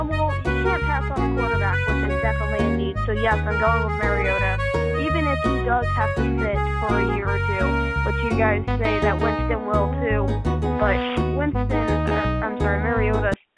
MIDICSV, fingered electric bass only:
0, 0, Header, 1, 2, 480
1, 0, Start_track
1, 0, Key_signature, 5, "minor"
1, 0, Tempo, 357143
1, 140, Time_signature, 4, 2, 24, 8
1, 17925, End_track
2, 0, Start_track
2, 0, Title_t, "Fingered electric bass"
2, 0, Program_c, 0, 33
2, 142, Note_on_c, 0, 30, 85
2, 524, Note_off_c, 0, 30, 0
2, 626, Note_on_c, 0, 37, 87
2, 1006, Note_off_c, 0, 37, 0
2, 1095, Note_on_c, 0, 37, 86
2, 1479, Note_off_c, 0, 37, 0
2, 1576, Note_on_c, 0, 34, 91
2, 1959, Note_off_c, 0, 34, 0
2, 2060, Note_on_c, 0, 30, 93
2, 2441, Note_off_c, 0, 30, 0
2, 2526, Note_on_c, 0, 37, 86
2, 2912, Note_off_c, 0, 37, 0
2, 3000, Note_on_c, 0, 37, 83
2, 3388, Note_off_c, 0, 37, 0
2, 3487, Note_on_c, 0, 39, 80
2, 3872, Note_off_c, 0, 39, 0
2, 3968, Note_on_c, 0, 32, 81
2, 4353, Note_off_c, 0, 32, 0
2, 4453, Note_on_c, 0, 39, 80
2, 4836, Note_off_c, 0, 39, 0
2, 4930, Note_on_c, 0, 39, 81
2, 5314, Note_off_c, 0, 39, 0
2, 5409, Note_on_c, 0, 35, 85
2, 5793, Note_off_c, 0, 35, 0
2, 5897, Note_on_c, 0, 32, 78
2, 6278, Note_off_c, 0, 32, 0
2, 6386, Note_on_c, 0, 39, 80
2, 6763, Note_off_c, 0, 39, 0
2, 6853, Note_on_c, 0, 39, 87
2, 7235, Note_off_c, 0, 39, 0
2, 7335, Note_on_c, 0, 35, 81
2, 7716, Note_off_c, 0, 35, 0
2, 7815, Note_on_c, 0, 30, 90
2, 8196, Note_off_c, 0, 30, 0
2, 8298, Note_on_c, 0, 37, 83
2, 8678, Note_off_c, 0, 37, 0
2, 8776, Note_on_c, 0, 37, 88
2, 9157, Note_off_c, 0, 37, 0
2, 9261, Note_on_c, 0, 34, 79
2, 9640, Note_off_c, 0, 34, 0
2, 9737, Note_on_c, 0, 30, 91
2, 10118, Note_off_c, 0, 30, 0
2, 10223, Note_on_c, 0, 37, 84
2, 10602, Note_off_c, 0, 37, 0
2, 10696, Note_on_c, 0, 37, 86
2, 11078, Note_off_c, 0, 37, 0
2, 11179, Note_on_c, 0, 30, 79
2, 11559, Note_off_c, 0, 30, 0
2, 11653, Note_on_c, 0, 32, 79
2, 12036, Note_off_c, 0, 32, 0
2, 12124, Note_on_c, 0, 39, 95
2, 12511, Note_off_c, 0, 39, 0
2, 12613, Note_on_c, 0, 35, 93
2, 12804, Note_off_c, 0, 35, 0
2, 13084, Note_on_c, 0, 39, 84
2, 13471, Note_off_c, 0, 39, 0
2, 13576, Note_on_c, 0, 32, 90
2, 13958, Note_off_c, 0, 32, 0
2, 14047, Note_on_c, 0, 39, 100
2, 14433, Note_off_c, 0, 39, 0
2, 14539, Note_on_c, 0, 35, 90
2, 14728, Note_off_c, 0, 35, 0
2, 15016, Note_on_c, 0, 39, 101
2, 15399, Note_off_c, 0, 39, 0
2, 15496, Note_on_c, 0, 32, 93
2, 15879, Note_off_c, 0, 32, 0
2, 15983, Note_on_c, 0, 39, 101
2, 16363, Note_off_c, 0, 39, 0
2, 16458, Note_on_c, 0, 35, 107
2, 16649, Note_off_c, 0, 35, 0
2, 16940, Note_on_c, 0, 39, 89
2, 17322, Note_off_c, 0, 39, 0
2, 17422, Note_on_c, 0, 32, 90
2, 17803, Note_off_c, 0, 32, 0
2, 17925, End_track
0, 0, End_of_file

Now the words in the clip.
um, well, you can't pass on a quarterback, which is definitely a need. So yes, I'm going with Mariota, even if he does have to sit for a year or two, which you guys say that Winston will too. But Winston, or I'm sorry, Mariota,